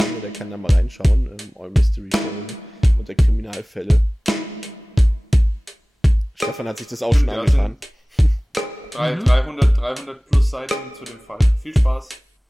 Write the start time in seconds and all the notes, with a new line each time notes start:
0.00 snare
0.35 closed hi-hat
0.69 kick, closed hi-hat
1.05 kick, closed hi-hat
1.39 closed hi-hat
1.76 kick, closed hi-hat
2.12 snare, closed hi-hat
2.49 closed hi-hat
2.83 kick, closed hi-hat
3.19 kick, closed hi-hat
3.53 closed hi-hat
3.90 kick, closed hi-hat
4.26 snare, closed hi-hat
4.63 closed hi-hat
4.97 kick, closed hi-hat
5.33 kick, closed hi-hat
5.67 closed hi-hat
6.04 kick, closed hi-hat
6.40 cross-stick, closed hi-hat
6.78 closed hi-hat
7.12 kick, closed hi-hat
7.47 kick, closed hi-hat
7.82 closed hi-hat
8.19 kick, closed hi-hat
8.55 cross-stick, closed hi-hat
8.92 closed hi-hat
9.26 kick, closed hi-hat
9.62 kick, closed hi-hat
9.96 closed hi-hat
10.33 kick, closed hi-hat
10.69 cross-stick, closed hi-hat
11.06 closed hi-hat
11.41 kick, closed hi-hat
11.76 kick, closed hi-hat
12.11 closed hi-hat